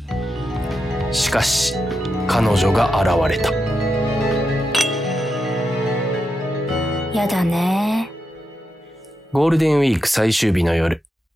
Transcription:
0.08 cello E2, harp F#3, string section D#4 G#4, clarinet G#4, vibraphone B4, marimba F#5
0.23 vibraphone F#4
0.36 harp C#3, vibraphone D#4
0.50 marimba F#5
0.64 marimba E5
0.77 vibraphone G#4
0.90 vibraphone B4, marimba F#5
1.05 marimba D#5
1.18 marimba G#4
1.46 marimba E5
1.60 vibraphone B4
1.73 cello F#2, harp F#3, string section E4 A4, vibraphone A4, clarinet A4, marimba F#5
1.87 vibraphone F#4
2.01 harp C#3, vibraphone D#4
2.14 marimba F#5
2.28 marimba E5
2.42 vibraphone G#4
2.56 vibraphone A4, marimba F#5
2.70 marimba D#5
2.84 marimba G#4
3.12 marimba E5
3.25 vibraphone A4
3.38 cello A2, harp G#3, string section C#4 G#4, clarinet G#4, vibraphone B4, marimba E5
3.52 harp A3, vibraphone G#4
3.66 harp C#3, vibraphone D#4, marimba D#5
3.80 vibraphone B4, marimba E5
3.94 marimba D#5
4.07 vibraphone A4, violin D#5
4.21 harp A3, vibraphone B4, marimba E5, violin A5
4.35 vibraphone A4, marimba C#5
4.48 harp C#3, marimba G#4, vibraphone G#4, violin E5
4.76 vibraphone D#4, marimba D#5
4.90 marimba G#4, vibraphone B4
5.03 cello B2, harp F#3, string section D#4 A4, clarinet A4, vibraphone B4, marimba F#5
5.17 harp A3, vibraphone G#4
5.31 harp C#3, vibraphone D#4, marimba D#5
5.45 vibraphone B4, marimba F#5
5.58 marimba D#5
5.72 vibraphone A4, violin D#5
5.86 harp A3, vibraphone B4, marimba F#5, violin A5
6.00 vibraphone A4, marimba C#5
6.14 harp C#3, marimba G#4, vibraphone G#4, violin F#5
6.41 vibraphone D#4, marimba D#5
6.55 marimba G#4, vibraphone B4
6.68 cello E2, harp E3, vibraphone E4, marimba C#5, violin F#5

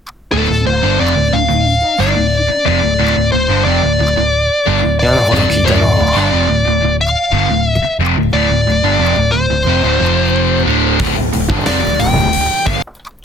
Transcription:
0.32 picked electric bass D1, overdriven electric guitar D2 A2, lead electric guitar A4
0.49 picked electric bass D1, overdriven electric guitar D2 A2
0.66 picked electric bass D1, overdriven electric guitar D2 A2, lead electric guitar C5
0.82 picked electric bass G1, overdriven electric guitar G2 D3
0.99 picked electric bass F1, overdriven electric guitar F2 C3, lead electric guitar D5
1.16 picked electric bass D1, overdriven electric guitar D2 A2
1.33 picked electric bass D1, overdriven electric guitar D2 A2, lead electric guitar F5
1.49 picked electric bass D1, overdriven electric guitar D2 A2
1.99 picked electric bass G1, overdriven electric guitar G2 D3, lead electric guitar D5
2.16 picked electric bass D1, overdriven electric guitar D2 A2
2.48 muted overdriven electric guitar stroke, muted picked electric bass stroke
2.65 picked electric bass F1, overdriven electric guitar F2 C3, lead electric guitar D5
2.82 picked electric bass D1, overdriven electric guitar D2 A2
2.98 picked electric bass D1, overdriven electric guitar D2 A2
3.15 picked electric bass D1, overdriven electric guitar D2 A2
3.32 picked electric bass D1, overdriven electric guitar D2 A2, lead electric guitar C5
3.49 picked electric bass G1, overdriven electric guitar G2 D3
3.65 picked electric bass F1, overdriven electric guitar F2 C3, lead electric guitar D5
3.83 picked electric bass D1, overdriven electric guitar D2 A2
3.99 picked electric bass D1, overdriven electric guitar D2 A2
4.16 picked electric bass D1, overdriven electric guitar D2 A2
4.66 picked electric bass G1, overdriven electric guitar G2 D3
4.82 picked electric bass D1, overdriven electric guitar D2 A2
4.99 lead electric guitar D5
5.16 muted overdriven electric guitar stroke, muted picked electric bass stroke
5.31 picked electric bass F1, overdriven electric guitar F2 C3
5.47 picked electric bass D1, overdriven electric guitar D2 A2
5.64 picked electric bass D1, overdriven electric guitar D2 A2, lead electric guitar D5
5.79 picked electric bass D1, overdriven electric guitar D2 A2
5.84 overdriven electric guitar A2
5.97 picked electric bass D1, overdriven electric guitar D2 A2
6.13 picked electric bass G1, overdriven electric guitar G2 D3
6.30 picked electric bass F1, overdriven electric guitar F2 C3
6.47 picked electric bass D1, overdriven electric guitar D2 A2
6.65 picked electric bass D1, overdriven electric guitar D2 A2
6.81 picked electric bass D1, overdriven electric guitar D2 A2
7.01 lead electric guitar F5
7.32 picked electric bass G1, overdriven electric guitar G2 D3
7.49 picked electric bass D1, overdriven electric guitar D2 A2
7.65 lead electric guitar E5
7.82 muted picked electric bass stroke, muted overdriven electric guitar stroke
7.99 picked electric bass F1, overdriven electric guitar F2 C3
8.16 picked electric bass D1, overdriven electric guitar D2 A2
8.32 picked electric bass D1, overdriven electric guitar D2 A2, lead electric guitar D5
8.49 picked electric bass D1, overdriven electric guitar D2 A2
8.66 picked electric bass D1, overdriven electric guitar D2 A2
8.82 picked electric bass G1, overdriven electric guitar G2 D3
8.99 picked electric bass F1, overdriven electric guitar F2 C3
9.16 picked electric bass D1, overdriven electric guitar D2 A2
9.32 picked electric bass D1, overdriven electric guitar D2 A2, lead electric guitar C5
9.50 picked electric bass D1, overdriven electric guitar D2 A2
9.67 picked electric bass F1, overdriven electric guitar F2 C3
9.83 picked electric bass D1, overdriven electric guitar D2 A2
10.01 picked electric bass F1, overdriven electric guitar F2 C3 F3
10.67 picked electric bass D1, overdriven electric guitar D2 A2 D3
11.00 picked electric bass D1, overdriven electric guitar D2 A2, kick, open hi-hat
11.17 picked electric bass D1, overdriven electric guitar D2 A2
11.33 picked electric bass D1, overdriven electric guitar D2 A2, open hi-hat
11.49 picked electric bass G1, overdriven electric guitar G2 D3, kick
11.66 picked electric bass F1, overdriven electric guitar F2 C3, lead electric guitar D5, snare, open hi-hat
11.83 picked electric bass D1, overdriven electric guitar D2 A2
11.99 picked electric bass D1, overdriven electric guitar D2 A2, lead electric guitar G5, open hi-hat
12.16 picked electric bass D1, overdriven electric guitar D2 A2
12.33 open hi-hat
12.66 picked electric bass G1, overdriven electric guitar G2 D3, lead electric guitar F5, kick, open hi-hat

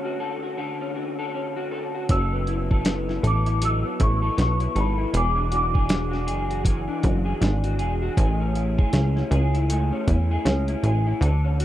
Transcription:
Already playing: clean electric guitar D3 A3 C#4 A4
0.05 clean electric guitar F#4
0.20 clean electric guitar A4
0.43 clean electric guitar F#4
0.57 clean electric guitar D3 A4
0.81 clean electric guitar C#4
0.95 clean electric guitar F#4
1.19 clean electric guitar A4
1.34 clean electric guitar C#4
1.56 clean electric guitar F#4
1.71 clean electric guitar A4
1.94 clean electric guitar F#4
2.09 analog synth bass F#1, clean electric guitar F#3 A4, celesta E6, kick, closed hi-hat
2.33 clean electric guitar B3
2.47 clean electric guitar E4, closed hi-hat
2.71 clean electric guitar A4, kick
2.85 clean electric guitar B3, snare, closed hi-hat
3.09 clean electric guitar E4, snare
3.23 analog synth bass A1, clean electric guitar A4, closed hi-hat
3.27 celesta D6
3.46 clean electric guitar E4, closed hi-hat
3.61 clean electric guitar F#3 A4, celesta E6, closed hi-hat
3.84 clean electric guitar B3
4.00 analog synth bass A1, clean electric guitar E4, celesta C#6, kick, closed hi-hat
4.22 clean electric guitar A4
4.37 analog synth bass B1, clean electric guitar B3, snare, closed hi-hat
4.41 celesta C#6
4.60 clean electric guitar E4, closed hi-hat
4.75 analog synth bass G#1, clean electric guitar A4, closed hi-hat
4.80 celesta B5
4.98 clean electric guitar E4
5.13 analog synth bass E1, clean electric guitar E3 G#4, celesta D6, closed hi-hat
5.35 clean electric guitar D4
5.52 clean electric guitar F#4, closed hi-hat
5.56 celesta D6
5.74 clean electric guitar G#4, kick
5.88 clean electric guitar D4, snare, closed hi-hat
6.11 clean electric guitar F#4, snare
6.27 analog synth bass F#1, clean electric guitar G#4, closed hi-hat
6.50 clean electric guitar F#4, closed hi-hat
6.64 clean electric guitar E3 G#4, kick, closed hi-hat
6.87 clean electric guitar D4
7.02 analog synth bass F#1, clean electric guitar F#4, kick, closed hi-hat
7.25 clean electric guitar G#4
7.40 analog synth bass G#1, clean electric guitar D4, snare, closed hi-hat
7.64 clean electric guitar F#4, closed hi-hat
7.79 analog synth bass E1, clean electric guitar G#4, closed hi-hat
8.02 clean electric guitar F#4
8.17 analog synth bass A1, clean electric guitar A3 G#4, kick, closed hi-hat
8.40 clean electric guitar C#4
8.55 clean electric guitar E4, closed hi-hat
8.78 clean electric guitar G#4, kick
8.93 analog synth bass C#2, clean electric guitar C#4, snare, closed hi-hat
9.16 clean electric guitar E4, snare
9.31 analog synth bass C#2, clean electric guitar G#4, closed hi-hat
9.54 clean electric guitar E4, closed hi-hat
9.70 clean electric guitar A3 G#4, closed hi-hat
9.92 clean electric guitar C#4
10.08 analog synth bass E2, clean electric guitar E4, kick, closed hi-hat
10.31 clean electric guitar G#4
10.45 analog synth bass C#2, clean electric guitar C#4, snare, closed hi-hat
10.68 clean electric guitar E4, closed hi-hat
10.83 analog synth bass A1, clean electric guitar G#4, closed hi-hat
11.07 clean electric guitar E4
11.21 analog synth bass D2, clean electric guitar D3 A4, closed hi-hat
11.45 clean electric guitar C#4
11.60 clean electric guitar F#4, closed hi-hat

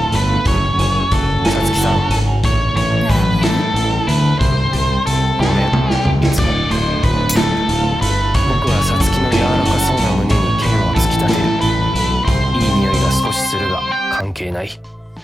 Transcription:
Already playing: clean electric guitar D2 A2 A3 F4, lead electric guitar A4
0.12 fingered electric bass G1, clean electric guitar A3, lead electric guitar B4, closed hi-hat
0.45 fingered electric bass F#1, clean electric guitar F#2, lead electric guitar C#5, kick, closed hi-hat
0.78 fingered electric bass F#1, clean electric guitar C#3, closed hi-hat
1.11 fingered electric bass F#1, clean electric guitar F#3, lead electric guitar A4, kick, closed hi-hat
1.44 fingered electric bass F#1, clean electric guitar C#4, snare, closed hi-hat
1.48 lead electric guitar A4
1.76 fingered electric bass F#1, clean electric guitar F#4, closed hi-hat
2.09 fingered electric bass G#1, clean electric guitar C#4, closed hi-hat
2.43 fingered electric bass A1, clean electric guitar A2, lead electric guitar C#5, kick, closed hi-hat
2.76 fingered electric bass A1, clean electric guitar E3, lead electric guitar C#5, closed hi-hat
3.09 fingered electric bass A1, clean electric guitar A3, lead electric guitar B4, kick, closed hi-hat
3.41 clean electric guitar E4, lead electric guitar A4, snare, closed hi-hat
3.74 fingered electric bass A1, clean electric guitar A4, closed hi-hat
4.07 fingered electric bass D2, clean electric guitar E4, lead electric guitar B4, closed hi-hat
4.39 fingered electric bass C2, clean electric guitar C3, lead electric guitar C5, kick, closed hi-hat
4.73 fingered electric bass C2, clean electric guitar G3, closed hi-hat
5.06 fingered electric bass C2, clean electric guitar C4, lead electric guitar A4, closed hi-hat
5.39 fingered electric bass C2, clean electric guitar G4, lead electric guitar A4, snare
5.72 fingered electric bass C2, clean electric guitar C5, mid tom
5.90 lead electric guitar G4, snare
6.05 fingered electric bass C#2, clean electric guitar G4, floor tom
6.23 snare
6.38 fingered electric bass D1, clean electric guitar D2, lead electric guitar D5, kick, closed hi-hat, crash
6.70 fingered electric bass D1, clean electric guitar A2, lead electric guitar C5, closed hi-hat
7.03 fingered electric bass D1, clean electric guitar A2, lead electric guitar B4, kick, closed hi-hat
7.36 clean electric guitar A3, lead electric guitar A4, snare, closed hi-hat
7.69 fingered electric bass D1, clean electric guitar F4, closed hi-hat
8.01 fingered electric bass G1, clean electric guitar A3, lead electric guitar B4, closed hi-hat
8.34 fingered electric bass F#1, clean electric guitar F#2, lead electric guitar C#5, kick, closed hi-hat
8.67 fingered electric bass F#1, clean electric guitar C#3, closed hi-hat
9.00 fingered electric bass F#1, clean electric guitar F#3, lead electric guitar A4, kick, closed hi-hat
9.32 fingered electric bass F#1, clean electric guitar C#4, lead electric guitar A4, snare, closed hi-hat
9.65 fingered electric bass F#1, clean electric guitar F#4, closed hi-hat
9.97 fingered electric bass B1, clean electric guitar C#4, closed hi-hat
10.30 fingered electric bass A1, clean electric guitar A2, lead electric guitar C#5, kick, closed hi-hat
10.62 fingered electric bass A1, clean electric guitar E3, lead electric guitar B4, closed hi-hat
10.95 fingered electric bass A1, clean electric guitar A3, lead electric guitar A4, kick, closed hi-hat
11.28 clean electric guitar E4, lead electric guitar A4, snare, closed hi-hat
11.61 fingered electric bass A1, clean electric guitar A4, lead electric guitar B4, closed hi-hat
11.94 fingered electric bass B1, clean electric guitar E4, closed hi-hat
12.25 fingered electric bass C2, clean electric guitar C3, lead electric guitar C5, kick, closed hi-hat
12.60 fingered electric bass C2, clean electric guitar G3, closed hi-hat
12.92 fingered electric bass C2, clean electric guitar C4, closed hi-hat
13.25 clean electric guitar G4, lead electric guitar C5
13.58 clean electric guitar C5
13.91 clean electric guitar G4, lead electric guitar G5

